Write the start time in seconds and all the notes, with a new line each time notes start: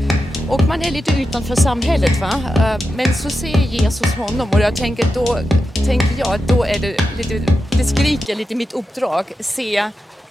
Already playing: C#2
0.10 finger snap, kick
0.24 D#1
0.35 D#1, closed hi-hat
0.48 D#1
0.59 kick
0.73 D#1
0.84 D#1, closed hi-hat
1.08 finger snap, kick
1.22 D#1
1.33 D#1, closed hi-hat
1.58 D#1, kick
1.82 C#2, closed hi-hat
2.07 finger snap, kick
2.20 D#1
2.31 D#1, closed hi-hat
2.45 D#1
2.56 kick
2.70 D#1
2.81 D#1, closed hi-hat
3.05 finger snap, kick
3.19 D#1
3.30 D#1, closed hi-hat
3.54 kick
3.68 D#1
3.79 C#2, kick, closed hi-hat
4.03 finger snap, kick
4.28 D#1, closed hi-hat
4.53 kick
4.66 D#1
4.77 D#1, closed hi-hat
5.02 finger snap, kick
5.15 D#1
5.26 D#1, closed hi-hat
5.51 D#1, kick
5.76 C#2, closed hi-hat
6.00 finger snap, kick
6.14 D#1
6.25 D#1, closed hi-hat
6.38 D#1
6.49 kick
6.63 D#1
6.74 D#1, closed hi-hat
6.99 finger snap, kick
7.12 D#1
7.23 D#1, closed hi-hat
7.48 D#1, kick
7.72 C#2, kick, closed hi-hat
7.97 finger snap, kick
8.11 D#1
8.21 D#1, closed hi-hat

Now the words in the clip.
och man är lite utanför samhället. Va? Eh, men så ser Jesus honom och jag tänker då tänker jag då är det lite, det skriker lite mitt uppdrag, se